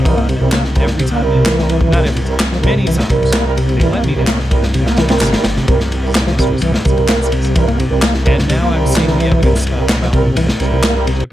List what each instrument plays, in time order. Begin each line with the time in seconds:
Already playing: detuned saw bass C2
0.05 tonewheel organ E3, brass ensemble G3 C4 E4 A#4, kick, ride
0.17 tonewheel organ A#3, ride
0.29 tonewheel organ C3, ride
0.41 detuned saw bass C2, tonewheel organ C3, brass ensemble G3 C4 E4 A#4
0.52 tonewheel organ A#3, snare, clap, ride
0.64 snare
0.75 brass ensemble G3 C4 E4 A#4, kick, ride
0.87 snare
0.99 tonewheel organ C3, ride
1.11 tonewheel organ A#3
1.23 brass ensemble G3 C4 E4 A#4
1.35 tonewheel organ C3
1.46 tonewheel organ E3, snare, clap, ride
1.58 brass ensemble G3 C4 E4 A#4, snare
1.69 ride
1.81 kick
1.92 detuned saw bass C2, tonewheel organ C3, brass ensemble G3 C4 E4 A#4, kick, ride
2.05 snare
2.16 ride
2.28 brass ensemble G3 C4 E4 A#4
2.39 snare, clap, ride
2.52 tonewheel organ F3, snare
2.63 tonewheel organ C3, brass ensemble G3 C4 E4 A#4, kick, ride
2.87 detuned saw bass C2, tonewheel organ E3, ride
2.99 snare
3.10 detuned saw bass C2, tonewheel organ C3, brass ensemble G3 C4 E4 A#4, kick, ride
3.22 tonewheel organ C3, ride
3.33 tonewheel organ A#3, snare, clap, ride
3.46 brass ensemble G3 C4 E4 A#4
3.57 tonewheel organ C3, ride
3.69 ride
3.80 tonewheel organ E3, brass ensemble G3 C4 E4 A#4, kick, ride
3.93 tonewheel organ A#3, ride
4.04 tonewheel organ C3, ride
4.16 detuned saw bass C2, tonewheel organ C3, brass ensemble G3 C4 E4 A#4
4.27 tonewheel organ A#3, snare, clap, ride
4.40 snare
4.51 brass ensemble G3 C4 E4 A#4, kick, ride
4.63 snare
4.74 tonewheel organ C3, ride
4.86 tonewheel organ A#3, snare
4.97 tonewheel organ E3, brass ensemble G3 C4 E4 A#4, snare, ride
5.09 tonewheel organ C4, snare, ride
5.21 detuned saw bass G1, tonewheel organ C3, snare, clap, ride
5.33 brass ensemble G3 C4 E4 A#4, snare, ride
5.44 detuned saw bass G1, snare, ride
5.56 tonewheel organ C3, snare
5.68 detuned saw bass C2, tonewheel organ C3, brass ensemble G3 C4 E4 A#4, kick, ride
5.80 snare
5.92 ride
6.03 brass ensemble G3 C4 E4 A#4
6.15 snare, clap, ride
6.27 tonewheel organ F3, snare
6.38 tonewheel organ C3, brass ensemble G3 C4 E4 A#4, kick, ride
6.62 detuned saw bass C2, tonewheel organ E3, ride
6.74 snare
6.85 detuned saw bass C2, tonewheel organ C3, brass ensemble G3 C4 E4 A#4, kick, ride
6.97 tonewheel organ C3, ride
7.08 tonewheel organ A#3, snare, clap, ride
7.21 brass ensemble G3 C4 E4 A#4
7.32 tonewheel organ C3, ride
7.44 ride
7.55 tonewheel organ E3, brass ensemble G3 C4 E4 A#4, kick, ride
7.68 tonewheel organ A#3, ride
7.79 tonewheel organ C3, ride
7.91 detuned saw bass C2, tonewheel organ C3, brass ensemble G3 C4 E4 A#4
8.02 tonewheel organ A#3, snare, clap, ride
8.14 snare
8.26 brass ensemble G3 C4 E4 A#4, kick, ride
8.38 snare
8.49 tonewheel organ C3, ride
8.61 tonewheel organ A#3
8.72 brass ensemble G3 C4 E4 A#4
8.85 tonewheel organ C3
8.96 tonewheel organ E3, snare, clap, ride
9.07 brass ensemble G3 C4 E4 A#4, snare
9.20 ride
9.32 kick
9.43 detuned saw bass C2, tonewheel organ C3, brass ensemble G3 C4 E4 A#4, kick, ride
9.55 snare
9.67 ride
9.78 brass ensemble G3 C4 E4 A#4
9.89 snare, clap, ride
10.02 tonewheel organ F3, snare
10.13 tonewheel organ C3, brass ensemble G3 C4 E4 A#4, kick, ride
10.36 detuned saw bass C2, tonewheel organ E3, ride
10.48 snare
10.60 detuned saw bass C2, tonewheel organ C3, brass ensemble G3 C4 E4 A#4, ride
10.72 tonewheel organ C3
10.83 tonewheel organ A#3, snare, clap, ride
10.95 brass ensemble G3 C4 E4 A#4
11.07 tonewheel organ C3, ride
11.20 ride